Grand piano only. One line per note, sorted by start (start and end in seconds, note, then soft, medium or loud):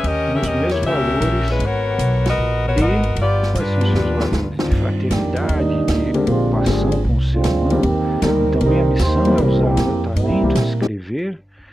3.81 4.30 F3 medium
3.81 4.31 B3 medium
3.81 4.31 D4 medium
3.81 4.31 G4 medium
4.59 5.08 D#3 soft
4.59 5.08 C4 soft
4.59 5.08 D4 soft
4.59 5.09 F4 medium
6.14 6.63 D3 medium
6.14 6.64 G#3 medium
6.14 6.64 A#3 medium
6.14 6.64 C4 medium
6.14 6.64 G4 medium
6.66 6.90 D3 soft
6.66 6.90 G#3 soft
6.66 6.90 A#3 soft
6.66 6.90 C4 soft
6.66 6.90 G4 medium
7.71 7.82 D#3 medium
7.71 7.82 G3 medium
7.71 7.82 A#3 medium
7.71 7.83 C4 medium
7.71 7.83 G4 medium
8.22 8.46 D#3 medium
8.22 8.46 G3 medium
8.22 8.46 A#3 soft
8.22 8.46 C4 medium
8.22 8.46 G4 medium
9.26 9.75 E3 medium
9.26 9.75 G3 medium
9.26 9.76 A#3 medium
9.26 9.76 C4 medium
9.26 9.76 E4 medium
10.43 10.54 E3 medium
10.43 10.55 G3 medium
10.43 10.55 A#3 medium
10.43 10.55 C4 medium
10.43 10.55 G4 medium
10.81 10.88 F3 medium
10.81 10.88 G#3 medium
10.81 10.88 C4 medium
10.81 10.88 D#4 medium
10.81 10.88 G4 medium